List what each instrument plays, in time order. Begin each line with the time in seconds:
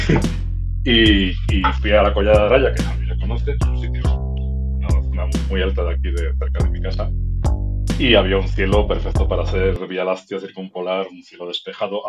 Already playing: fingered electric bass F1
0.22 snare, closed hi-hat
1.06 kick, closed hi-hat
1.49 fingered electric bass C2, kick, closed hi-hat
2.34 fingered electric bass A#1, kick, closed hi-hat
2.77 snare, closed hi-hat
3.61 fingered electric bass B1, kick, closed hi-hat
4.05 fingered electric bass C2, kick, closed hi-hat
4.89 fingered electric bass C2, kick, closed hi-hat
5.32 snare, closed hi-hat
6.17 closed hi-hat
6.60 fingered electric bass F1, kick, closed hi-hat
7.45 fingered electric bass G1, kick, closed hi-hat
7.87 snare, closed hi-hat
8.72 fingered electric bass E1, kick, closed hi-hat
9.15 fingered electric bass F1, kick, closed hi-hat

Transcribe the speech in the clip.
y, y fui a la Collada de Raya, que Javi la conoce, es un sitio, una zona muy alta de aquí, de, cerca de mi casa. Y había un cielo perfecto para hacer vía láctea circumpolar, un cielo despejado.